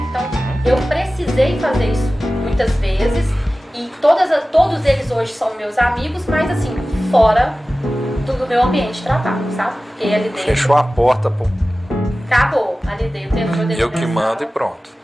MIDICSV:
0, 0, Header, 1, 5, 480
1, 0, Start_track
1, 0, Tempo, 468750
1, 819, Time_signature, 3, 2, 24, 8
1, 14546, End_track
2, 0, Start_track
2, 0, Title_t, "Grand piano"
2, 0, Program_c, 0, 0
2, 0, Note_on_c, 0, 83, 84
2, 184, Note_off_c, 0, 83, 0
2, 194, Note_on_c, 0, 80, 90
2, 338, Note_off_c, 0, 80, 0
2, 365, Note_on_c, 0, 81, 98
2, 672, Note_off_c, 0, 81, 0
2, 672, Note_on_c, 0, 59, 64
2, 673, Note_on_c, 0, 57, 62
2, 674, Note_on_c, 0, 78, 83
2, 679, Note_on_c, 0, 62, 66
2, 680, Note_on_c, 0, 66, 75
2, 806, Note_off_c, 0, 59, 0
2, 807, Note_off_c, 0, 57, 0
2, 809, Note_off_c, 0, 62, 0
2, 810, Note_off_c, 0, 66, 0
2, 1300, Note_on_c, 0, 57, 63
2, 1302, Note_on_c, 0, 59, 60
2, 1307, Note_on_c, 0, 62, 60
2, 1310, Note_on_c, 0, 66, 65
2, 1742, Note_off_c, 0, 78, 0
2, 1765, Note_off_c, 0, 57, 0
2, 1766, Note_off_c, 0, 59, 0
2, 1768, Note_off_c, 0, 62, 0
2, 1770, Note_off_c, 0, 66, 0
2, 1780, Note_on_c, 0, 57, 70
2, 1783, Note_on_c, 0, 59, 64
2, 1792, Note_on_c, 0, 62, 63
2, 1792, Note_on_c, 0, 66, 81
2, 2077, Note_off_c, 0, 57, 0
2, 2078, Note_off_c, 0, 59, 0
2, 2082, Note_off_c, 0, 66, 0
2, 2083, Note_off_c, 0, 62, 0
2, 2269, Note_on_c, 0, 58, 75
2, 2276, Note_on_c, 0, 61, 64
2, 2277, Note_on_c, 0, 64, 65
2, 2284, Note_on_c, 0, 67, 72
2, 2561, Note_off_c, 0, 58, 0
2, 2564, Note_off_c, 0, 61, 0
2, 2565, Note_off_c, 0, 64, 0
2, 2569, Note_off_c, 0, 67, 0
2, 3074, Note_on_c, 0, 58, 74
2, 3084, Note_on_c, 0, 61, 68
2, 3085, Note_on_c, 0, 64, 62
2, 3089, Note_on_c, 0, 70, 76
2, 3207, Note_off_c, 0, 58, 0
2, 3212, Note_off_c, 0, 61, 0
2, 3213, Note_off_c, 0, 64, 0
2, 3215, Note_off_c, 0, 70, 0
2, 6428, Note_on_c, 0, 57, 58
2, 6429, Note_on_c, 0, 59, 54
2, 6430, Note_on_c, 0, 61, 50
2, 6434, Note_on_c, 0, 66, 63
2, 6436, Note_on_c, 0, 62, 55
2, 6554, Note_off_c, 0, 57, 0
2, 6558, Note_off_c, 0, 59, 0
2, 6562, Note_off_c, 0, 61, 0
2, 6566, Note_off_c, 0, 62, 0
2, 6567, Note_off_c, 0, 66, 0
2, 6569, Note_on_c, 0, 57, 44
2, 6574, Note_on_c, 0, 59, 39
2, 6577, Note_on_c, 0, 61, 43
2, 6582, Note_on_c, 0, 62, 42
2, 6583, Note_on_c, 0, 66, 52
2, 7319, Note_off_c, 0, 57, 0
2, 7321, Note_off_c, 0, 59, 0
2, 7322, Note_off_c, 0, 61, 0
2, 7325, Note_off_c, 0, 62, 0
2, 7325, Note_off_c, 0, 66, 0
2, 8021, Note_on_c, 0, 56, 53
2, 8026, Note_on_c, 0, 59, 49
2, 8027, Note_on_c, 0, 61, 50
2, 8027, Note_on_c, 0, 65, 50
2, 8032, Note_on_c, 0, 68, 59
2, 8317, Note_off_c, 0, 56, 0
2, 8319, Note_off_c, 0, 59, 0
2, 8320, Note_off_c, 0, 61, 0
2, 8320, Note_off_c, 0, 65, 0
2, 8323, Note_off_c, 0, 68, 0
2, 8837, Note_on_c, 0, 56, 56
2, 8839, Note_on_c, 0, 59, 46
2, 8840, Note_on_c, 0, 61, 53
2, 8841, Note_on_c, 0, 65, 53
2, 8852, Note_on_c, 0, 68, 61
2, 8968, Note_off_c, 0, 56, 0
2, 8969, Note_off_c, 0, 59, 0
2, 8970, Note_off_c, 0, 61, 0
2, 8971, Note_off_c, 0, 65, 0
2, 8976, Note_off_c, 0, 68, 0
2, 9456, Note_on_c, 0, 54, 50
2, 9463, Note_on_c, 0, 57, 40
2, 9467, Note_on_c, 0, 61, 45
2, 9473, Note_on_c, 0, 64, 39
2, 9474, Note_on_c, 0, 68, 54
2, 9755, Note_off_c, 0, 54, 0
2, 9758, Note_off_c, 0, 57, 0
2, 9760, Note_off_c, 0, 61, 0
2, 9763, Note_off_c, 0, 64, 0
2, 9764, Note_off_c, 0, 68, 0
2, 10271, Note_on_c, 0, 54, 61
2, 10274, Note_on_c, 0, 57, 54
2, 10276, Note_on_c, 0, 61, 51
2, 10277, Note_on_c, 0, 64, 53
2, 10280, Note_on_c, 0, 68, 65
2, 10406, Note_off_c, 0, 54, 0
2, 10407, Note_off_c, 0, 57, 0
2, 10408, Note_off_c, 0, 61, 0
2, 10409, Note_off_c, 0, 64, 0
2, 10410, Note_off_c, 0, 68, 0
2, 12187, Note_on_c, 0, 61, 63
2, 12188, Note_on_c, 0, 54, 69
2, 12188, Note_on_c, 0, 57, 60
2, 12194, Note_on_c, 0, 64, 65
2, 12197, Note_on_c, 0, 68, 74
2, 12323, Note_off_c, 0, 54, 0
2, 12323, Note_off_c, 0, 61, 0
2, 12324, Note_off_c, 0, 57, 0
2, 12326, Note_off_c, 0, 64, 0
2, 12328, Note_off_c, 0, 68, 0
2, 13637, Note_on_c, 0, 54, 61
2, 13639, Note_on_c, 0, 57, 53
2, 13642, Note_on_c, 0, 61, 60
2, 13642, Note_on_c, 0, 64, 58
2, 13647, Note_on_c, 0, 68, 66
2, 13768, Note_off_c, 0, 54, 0
2, 13769, Note_off_c, 0, 57, 0
2, 13771, Note_off_c, 0, 61, 0
2, 13771, Note_off_c, 0, 64, 0
2, 13773, Note_off_c, 0, 68, 0
2, 14546, End_track
3, 0, Start_track
3, 0, Title_t, "Upright bass"
3, 0, Program_c, 1, 32
3, 0, Note_on_c, 1, 39, 94
3, 318, Note_off_c, 1, 39, 0
3, 333, Note_on_c, 1, 36, 91
3, 802, Note_off_c, 1, 36, 0
3, 817, Note_on_c, 1, 35, 75
3, 1284, Note_off_c, 1, 35, 0
3, 1297, Note_on_c, 1, 33, 83
3, 1605, Note_off_c, 1, 33, 0
3, 1779, Note_on_c, 1, 31, 95
3, 2245, Note_off_c, 1, 31, 0
3, 2254, Note_on_c, 1, 30, 80
3, 2722, Note_off_c, 1, 30, 0
3, 2741, Note_on_c, 1, 28, 91
3, 3206, Note_off_c, 1, 28, 0
3, 3218, Note_on_c, 1, 31, 90
3, 3525, Note_off_c, 1, 31, 0
3, 4685, Note_on_c, 1, 45, 77
3, 4987, Note_off_c, 1, 45, 0
3, 4994, Note_on_c, 1, 44, 92
3, 5138, Note_off_c, 1, 44, 0
3, 5161, Note_on_c, 1, 46, 79
3, 5352, Note_off_c, 1, 46, 0
3, 5948, Note_on_c, 1, 39, 79
3, 6095, Note_off_c, 1, 39, 0
3, 6117, Note_on_c, 1, 40, 80
3, 6429, Note_off_c, 1, 40, 0
3, 6435, Note_on_c, 1, 42, 84
3, 6578, Note_off_c, 1, 42, 0
3, 6605, Note_on_c, 1, 44, 72
3, 6748, Note_off_c, 1, 44, 0
3, 6772, Note_on_c, 1, 47, 66
3, 6912, Note_off_c, 1, 47, 0
3, 6932, Note_on_c, 1, 50, 72
3, 7072, Note_off_c, 1, 50, 0
3, 7089, Note_on_c, 1, 54, 89
3, 7388, Note_off_c, 1, 54, 0
3, 7394, Note_on_c, 1, 52, 82
3, 7538, Note_off_c, 1, 52, 0
3, 7560, Note_on_c, 1, 50, 85
3, 7863, Note_off_c, 1, 50, 0
3, 7869, Note_on_c, 1, 49, 91
3, 8015, Note_off_c, 1, 49, 0
3, 8047, Note_on_c, 1, 47, 69
3, 8350, Note_off_c, 1, 47, 0
3, 8356, Note_on_c, 1, 49, 72
3, 8499, Note_off_c, 1, 49, 0
3, 8520, Note_on_c, 1, 52, 78
3, 8823, Note_off_c, 1, 52, 0
3, 8829, Note_on_c, 1, 54, 104
3, 8975, Note_off_c, 1, 54, 0
3, 8999, Note_on_c, 1, 53, 78
3, 9301, Note_off_c, 1, 53, 0
3, 9307, Note_on_c, 1, 47, 97
3, 9398, Note_off_c, 1, 47, 0
3, 10745, Note_on_c, 1, 49, 92
3, 10911, Note_off_c, 1, 49, 0
3, 10911, Note_on_c, 1, 47, 72
3, 11225, Note_off_c, 1, 47, 0
3, 11233, Note_on_c, 1, 45, 83
3, 11400, Note_off_c, 1, 45, 0
3, 11400, Note_on_c, 1, 44, 69
3, 11709, Note_off_c, 1, 44, 0
3, 11716, Note_on_c, 1, 42, 83
3, 11858, Note_off_c, 1, 42, 0
3, 11885, Note_on_c, 1, 41, 85
3, 12187, Note_off_c, 1, 41, 0
3, 12193, Note_on_c, 1, 44, 85
3, 12337, Note_off_c, 1, 44, 0
3, 12357, Note_on_c, 1, 45, 74
3, 12665, Note_off_c, 1, 45, 0
3, 12671, Note_on_c, 1, 49, 97
3, 12760, Note_off_c, 1, 49, 0
3, 13141, Note_on_c, 1, 50, 100
3, 13290, Note_off_c, 1, 50, 0
3, 13317, Note_on_c, 1, 49, 88
3, 13614, Note_off_c, 1, 49, 0
3, 13621, Note_on_c, 1, 50, 96
3, 13793, Note_off_c, 1, 50, 0
3, 13793, Note_on_c, 1, 52, 82
3, 14104, Note_off_c, 1, 52, 0
3, 14110, Note_on_c, 1, 50, 89
3, 14274, Note_off_c, 1, 50, 0
3, 14274, Note_on_c, 1, 52, 100
3, 14546, Note_off_c, 1, 52, 0
3, 14546, End_track
4, 0, Start_track
4, 0, Title_t, "Muted upright bass strokes"
4, 1623, Note_on_c, 9, 29, 40
4, 1725, Note_off_c, 9, 29, 0
4, 3547, Note_on_c, 9, 29, 38
4, 3650, Note_off_c, 9, 29, 0
4, 14546, End_track
5, 0, Start_track
5, 0, Title_t, "Drums"
5, 183, Note_on_c, 9, 38, 42
5, 285, Note_off_c, 9, 38, 0
5, 327, Note_on_c, 9, 44, 52
5, 331, Note_on_c, 9, 38, 59
5, 336, Note_on_c, 9, 36, 20
5, 429, Note_off_c, 9, 44, 0
5, 433, Note_off_c, 9, 38, 0
5, 438, Note_off_c, 9, 36, 0
5, 669, Note_on_c, 9, 38, 37
5, 772, Note_off_c, 9, 38, 0
5, 821, Note_on_c, 9, 36, 25
5, 822, Note_on_c, 9, 25, 53
5, 822, Note_on_c, 9, 38, 48
5, 923, Note_off_c, 9, 36, 0
5, 924, Note_off_c, 9, 38, 0
5, 1302, Note_on_c, 9, 36, 18
5, 1304, Note_on_c, 9, 44, 60
5, 1308, Note_on_c, 9, 38, 62
5, 1405, Note_off_c, 9, 36, 0
5, 1406, Note_off_c, 9, 44, 0
5, 1411, Note_off_c, 9, 38, 0
5, 1629, Note_on_c, 9, 38, 38
5, 1731, Note_off_c, 9, 38, 0
5, 1775, Note_on_c, 9, 38, 41
5, 1780, Note_on_c, 9, 36, 20
5, 1878, Note_off_c, 9, 38, 0
5, 1883, Note_off_c, 9, 36, 0
5, 2254, Note_off_c, 9, 25, 0
5, 2254, Note_on_c, 9, 25, 43
5, 2254, Note_on_c, 9, 38, 44
5, 2260, Note_on_c, 9, 36, 21
5, 2356, Note_off_c, 9, 38, 0
5, 2362, Note_off_c, 9, 36, 0
5, 2590, Note_on_c, 9, 36, 51
5, 2692, Note_off_c, 9, 36, 0
5, 2732, Note_on_c, 9, 44, 53
5, 2736, Note_on_c, 9, 38, 62
5, 2741, Note_on_c, 9, 36, 19
5, 2835, Note_off_c, 9, 44, 0
5, 2839, Note_off_c, 9, 38, 0
5, 2843, Note_off_c, 9, 36, 0
5, 3064, Note_on_c, 9, 38, 43
5, 3166, Note_off_c, 9, 38, 0
5, 3218, Note_on_c, 9, 38, 44
5, 3221, Note_on_c, 9, 36, 23
5, 3320, Note_off_c, 9, 38, 0
5, 3323, Note_off_c, 9, 36, 0
5, 3550, Note_on_c, 9, 36, 47
5, 3653, Note_off_c, 9, 36, 0
5, 3698, Note_on_c, 9, 42, 39
5, 3801, Note_off_c, 9, 42, 0
5, 4177, Note_on_c, 9, 42, 38
5, 4210, Note_off_c, 9, 25, 0
5, 4279, Note_off_c, 9, 42, 0
5, 4506, Note_on_c, 9, 42, 43
5, 4608, Note_off_c, 9, 42, 0
5, 4653, Note_on_c, 9, 42, 36
5, 4755, Note_off_c, 9, 42, 0
5, 5139, Note_on_c, 9, 42, 38
5, 5241, Note_off_c, 9, 42, 0
5, 5619, Note_on_c, 9, 42, 40
5, 5721, Note_off_c, 9, 42, 0
5, 5948, Note_on_c, 9, 42, 39
5, 6051, Note_off_c, 9, 42, 0
5, 6096, Note_on_c, 9, 42, 39
5, 6199, Note_off_c, 9, 42, 0
5, 6577, Note_on_c, 9, 42, 38
5, 6679, Note_off_c, 9, 42, 0
5, 7052, Note_on_c, 9, 42, 41
5, 7154, Note_off_c, 9, 42, 0
5, 7537, Note_on_c, 9, 42, 33
5, 7639, Note_off_c, 9, 42, 0
5, 8018, Note_on_c, 9, 42, 39
5, 8121, Note_off_c, 9, 42, 0
5, 8501, Note_on_c, 9, 42, 45
5, 8604, Note_off_c, 9, 42, 0
5, 8831, Note_on_c, 9, 42, 42
5, 8933, Note_off_c, 9, 42, 0
5, 8975, Note_on_c, 9, 42, 38
5, 9078, Note_off_c, 9, 42, 0
5, 9304, Note_on_c, 9, 42, 40
5, 9407, Note_off_c, 9, 42, 0
5, 9452, Note_on_c, 9, 42, 36
5, 9555, Note_off_c, 9, 42, 0
5, 9937, Note_on_c, 9, 42, 40
5, 10039, Note_off_c, 9, 42, 0
5, 10424, Note_on_c, 9, 42, 39
5, 10526, Note_off_c, 9, 42, 0
5, 10902, Note_on_c, 9, 42, 43
5, 11005, Note_off_c, 9, 42, 0
5, 11378, Note_on_c, 9, 42, 44
5, 11481, Note_off_c, 9, 42, 0
5, 11711, Note_on_c, 9, 42, 41
5, 11813, Note_off_c, 9, 42, 0
5, 11855, Note_on_c, 9, 42, 35
5, 11958, Note_off_c, 9, 42, 0
5, 12334, Note_on_c, 9, 42, 37
5, 12437, Note_off_c, 9, 42, 0
5, 12811, Note_on_c, 9, 42, 44
5, 12913, Note_off_c, 9, 42, 0
5, 13143, Note_on_c, 9, 42, 46
5, 13246, Note_off_c, 9, 42, 0
5, 13289, Note_on_c, 9, 42, 37
5, 13391, Note_off_c, 9, 42, 0
5, 13776, Note_on_c, 9, 42, 38
5, 13878, Note_off_c, 9, 42, 0
5, 14261, Note_on_c, 9, 42, 42
5, 14364, Note_off_c, 9, 42, 0
5, 14546, End_track
0, 0, End_of_file